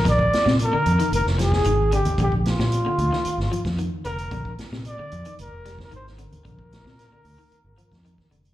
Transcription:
<<
  \new Staff \with { instrumentName = "Trumpet" } { \time 4/4 \key bes \mixolydian \tempo 4 = 113 d''4 bes'4 bes'8 aes'4 g'8 | g'8 f'2~ f'8 r8 bes'8~ | bes'8 r8 d''4 bes'8. bes'16 c''8 bes'8~ | bes'2.~ bes'8 r8 | }
  \new Staff \with { instrumentName = "Clean electric guitar" } { \clef bass \time 4/4 \key bes \mixolydian r8. c8 d8 ees8 r16 f8 ees8 d8 | d8 r8. d8 ees8 r16 f8 ees8 d8 | d8 r16 c8 d8 ees8 r16 g8 ees8 d8 | d8 r16 c8 d8 ees8 r16 f8 ees8 d8 | }
  \new Staff \with { instrumentName = "Fingered electric bass" } { \clef bass \time 4/4 \key bes \mixolydian bes,,8 r16 bes,8 r16 f,16 r16 f,,16 f,,8. aes,,8. ees,16 | bes,,8. bes,8 r16 d,16 r8 aes,,16 r16 f,8 r16 f,,8 | bes,,8 r16 bes,8 r16 f,16 r16 f,,16 f,,8. aes,,8. ees,16 | bes,,8. bes,8 r16 d,16 r8 aes,,16 r16 f,8 r16 f,,8 | }
  \new DrumStaff \with { instrumentName = "Drums" } \drummode { \time 4/4 <hh bd sn>16 bd16 <hh sn>16 sn16 hh8 hh16 hh16 hh16 sn16 <hh sn>16 <bd sn>16 hh8 hh16 hh16 | <hh bd>16 bd16 <hh sn>16 sn16 hh8 hh16 sn16 hh16 sn16 hh16 <hh bd sn>16 hh8 hh16 hh16 | <hh bd>16 bd16 <hh sn>16 sn16 hh8 hh16 hh16 hh8 <hh sn>16 <bd sn>16 hh16 sn16 hh16 hh16 | <hh bd>16 bd16 <hh sn>16 <bd sn>16 <hh sn>8 hho8 hh8 hh16 <hh bd sn>16 hh16 <bd sn>16 hh16 hh16 | }
>>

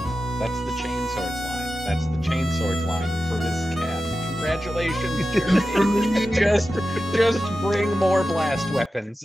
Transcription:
<<
  \new Staff \with { instrumentName = "Harmonica" } { \time 6/8 \key b \mixolydian \tempo 4. = 54 b'4 b'8 fis''4 r8 | e''4 fis''8 fis''8 e''4 | dis''8 cis''4 b'4 r8 | cis''4 dis''8 cis''4. | }
  \new Staff \with { instrumentName = "Clean electric guitar" } { \time 6/8 \key b \mixolydian b,8 b8 fis'8 cis'8 b8 fis'8 | e8 b8 fis'8 e'8 b8 fis'8 | b,8 b8 fis'8 cis'8 b8 fis'8 | fis,8 a8 gis'8 fis'8 a8 gis'8 | }
  \new Staff \with { instrumentName = "String section" } { \time 6/8 \key b \mixolydian << { r2. | fis'2.~ | fis'2.~ | fis'2. | } \\ { r2. | <e gis b>2. | <dis b cis'>2. | <cis a gis'>2. | } >> }
  \new Staff \with { instrumentName = "Fretless electric bass" } { \clef bass \time 6/8 \key b \mixolydian b,,2~ b,,8 dis,8 | e,2~ e,8 a,,8 | b,,2~ b,,8 e,,8 | fis,,2~ fis,,8 a,,8 | }
>>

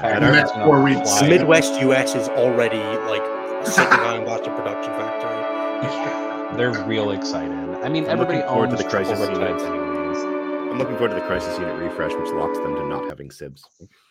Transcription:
<<
  \new Staff \with { instrumentName = "Soprano saxophone" } { \time 4/4 \key a \major \tempo 4 = 56 fis''4 e''4 d''8 cis''8 d''16 e''16 d''8 | e''2. r8 fis''8 | e''4 d''4 c''4 b'4 | }
  \new Staff \with { instrumentName = "Clarinet" } { \time 4/4 \key a \major e'8 cis'4. a'4 fis'4 | e'8 d'8 e'8. r16 cis'4 fis'8 e'8 | a'8 gis'8 fis'4 a'8 g'8 gis'8 fis'8 | }
  \new Staff \with { instrumentName = "Tenor saxophone" } { \time 4/4 \key a \major cis'1 | d'2~ d'8. r16 cis'4 | d'2 ees'4 d'4 | }
  \new Staff \with { instrumentName = "Baritone saxophone" } { \clef bass \time 4/4 \key a \major a,1 | a,2.~ a,8. r16 | fis,2 f,4 e,4 | }
>>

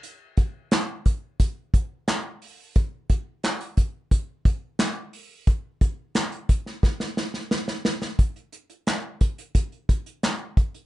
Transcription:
\new DrumStaff \with { instrumentName = "Drums" } \drummode { \time 4/4 \tempo 4 = 88 hh8 <hh bd>8 <hc hh sn>8 <hh bd>8 <hh bd>8 <hh bd>8 <hc hh sn>8 hho8 | <hh bd>8 <hh bd>8 <hc hh sn>16 hh16 <hh bd>8 <hh bd>8 <hh bd>8 <hc hh sn>8 hho8 | <hh bd>8 <hh bd>8 <hc hh sn>16 hh16 <hh bd>16 sn16 <bd sn>16 sn16 sn16 sn16 sn16 sn16 sn16 sn16 | <hh bd>16 hh16 hh16 hh16 <hc hh sn>8 <hh bd>16 hh16 <hh bd>16 hh16 <hh bd>16 hh16 <hc hh sn>8 <hh bd>16 hh16 | }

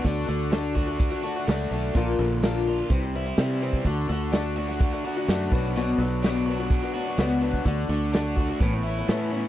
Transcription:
<<
  \new Staff \with { instrumentName = "Overdriven electric guitar" } { \time 4/4 \key d \major \tempo 4 = 126 d8 d8 d'8 fis'8 d'8 fis'8 a8 d'8 | bes,8 d8 d'8 f'8 c8 e'8 g8 c'8 | d8 d8 d'8 fis'8 d'8 fis'8 a8 b,8 | b,8 fis8 d'8 fis'8 d'8 fis'8 b8 d'8 |
d8 d8 d'8 fis'8 a,8 e'8 b8 cis'8 | }
  \new Staff \with { instrumentName = "Twelve-string acoustic guitar" } { \time 4/4 \key d \major <d a d' fis'>8 <d a d' fis'>8 <d a d' fis'>8 <d a d' fis'>16 <a d' fis'>8 <a d' fis'>16 <d a d' fis'>16 <a d' fis'>16 <d a d' fis'>8 <d a d' fis'>8 | <bes, d bes d' f'>8 <d bes d' f'>8 <bes, d bes d' f'>8 <d bes d' f'>16 <bes d' f'>16 <c e g c' e'>16 <g c' e'>16 <e g c' e'>16 <g c' e'>16 <c e g c' e'>8 <e g c' e'>8 | <d a d' fis'>8 <d a d' fis'>8 <d a d' fis'>8 <d a d' fis'>16 <a d' fis'>8 <a d' fis'>16 <d a d' fis'>16 <a d' fis'>16 <d a d' fis'>8 <fis b d' fis'>8 | <b, fis b d' fis'>8 <fis b d' fis'>8 <b, fis b d' fis'>8 <fis b d' fis'>16 <b d' fis'>8 <b d' fis'>16 <fis b d' fis'>16 <b d' fis'>16 <b, fis b d' fis'>8 <fis b d' fis'>8 |
<d a d' fis'>8 <d a d' fis'>8 <d a d' fis'>8 <d a d' fis'>16 <a d' fis'>16 <a, e b cis' e'>16 <b cis' e'>16 <e b cis' e'>16 <b cis' e'>16 <a, e b cis' e'>8 <e b cis' e'>8 | }
  \new Staff \with { instrumentName = "Fingered electric bass" } { \clef bass \time 4/4 \key d \major d,8 d,2 r8 cis,8 b,,8 | bes,,8 bes,,4. c,4 c4 | d,8 d,2 r8 fis,8 b,,8~ | b,,8 b,,2 r8 cis,4 |
d,8 d,4. a,,4 a,4 | }
  \new DrumStaff \with { instrumentName = "Drums" } \drummode { \time 4/4 <hh bd>4 <hh sn>8 bd8 <hh bd>4 <hh sn>4 | <hh bd>4 <hh sn>4 <hh bd>4 <hh sn>8. bd16 | <hh bd>4 <hh sn>8. sn16 <hh bd>4 <hh sn>8 bd8 | hh4 <hh sn>4 <hh bd>4 <hh sn>8. bd16 |
<hh bd>4 <hh sn>8 bd8 <hh bd>4 <hh sn>4 | }
>>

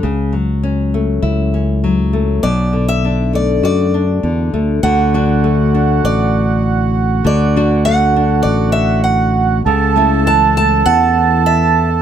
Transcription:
<<
  \new Staff \with { instrumentName = "Steel-string acoustic guitar" } { \time 4/4 \key d \major \tempo 4 = 100 r1 | d''8. e''8. d''8 d''4. r8 | fis''2 d''4 r4 | d''4 fis''4 d''8 e''8 fis''8. r16 |
r4 a''8 a''8 fis''4 e''8. r16 | }
  \new Staff \with { instrumentName = "Accordion" } { \time 4/4 \key d \major r1 | r1 | fis'1~ | fis'1 |
a'1 | }
  \new Staff \with { instrumentName = "Nylon-string guitar" } { \time 4/4 \key d \major << { r4 cis'8 a8 e'8 cis'4 a8 | r4 d'8 a8 fis'8 d'4 a8 | r8 <d' fis'>4 d'2~ d'8 | r8 <d' fis'>4 d'2~ d'8 |
r8 <a cis' e'>4 a2~ a8 | } \\ { cis8 fis2~ fis8 fis4 | b,8 d2~ d8 d4 | d4 a2. | d4 a2. |
cis4 e2. | } >> }
  \new Staff \with { instrumentName = "Fingered electric bass" } { \clef bass \time 4/4 \key d \major cis,2 cis,2 | b,,2 fis,4 e,8 d,8 | d,2 a,,2 | d,2 a,,2 |
cis,2 e,2 | }
>>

